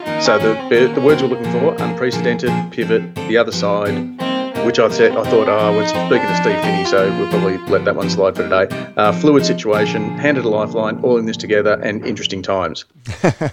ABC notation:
X:1
M:4/4
L:1/16
Q:"Swing" 1/4=173
K:Bbmix
V:1 name="Fiddle"
E2 _D4 C2 B,2 D2 C2 B,2- | B,8- B,2 z6 | z16 | C4 B,2 B,2 B,2 C2 C2 D2 |
E4 C2 D4 E2 G2 F2- | F8- F2 z6 | z16 | z16 |
z16 |]
V:2 name="Steel-string acoustic guitar"
[E,B,_D_GB]2 z2 [E,B,DGB] z3 [E,B,DGB]2 z2 [E,B,DGB] z3 | [B,,D,F,B,DA]2 z2 [B,,D,F,B,DA] z3 [B,,D,F,B,DA]2 z2 [B,,D,F,B,DA] z3 | [D,F,CD=A]2 z2 [D,F,CDA] z3 [G,,D,F,=B,DG]2 z2 [G,,D,F,B,DG] z3 | [C,G,B,EG]2 z2 [C,G,B,EG] z3 [C,G,B,EG]2 z2 [C,G,B,EG] z3 |
[F,CE=A]2 z2 [F,CEA] z3 [F,CEA]2 z2 [F,CEA] z3 | [B,,D,F,B,DA]2 z2 [B,,D,F,B,DA] z3 [G,,D,F,=B,DG]2 z2 [G,,D,F,B,DG] z3 | [C,G,B,EG]2 z2 [C,G,B,EG] z3 [F,CE=A]2 z2 [F,CEA] z3 | [B,,D,F,B,DA]16- |
[B,,D,F,B,DA]16 |]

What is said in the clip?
so the the words we're looking for: unprecedented, pivot, the other side. Which I said, I thought, oh, we're speaking to Steve Finney, so we'll probably let that one slide for today. Uh, fluid situation, handed a lifeline, all in this together, and interesting times.